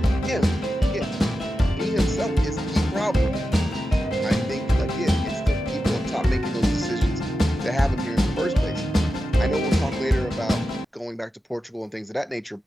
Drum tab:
HH |----p-------p---|----p-------p---|----p-------p---|----p-------p---|
SD |o-o-o-o-o-ooo-o-|o-o-o-o-o-ooo-o-|o-o-o-o-o-ooo-o-|o-o-o-o-o-o-o-o-|
BD |o-------o-------|o-------o-------|o-------o-------|o-------o-------|

HH |----p-------p---|----p-------p---|----p-------p---|
SD |o-ooo-o-o-o-o-o-|o-o-o-o-o-o-o-o-|o-ooo-o-o-o-o-o-|
BD |o-------o-------|o-------o-------|o-------o-------|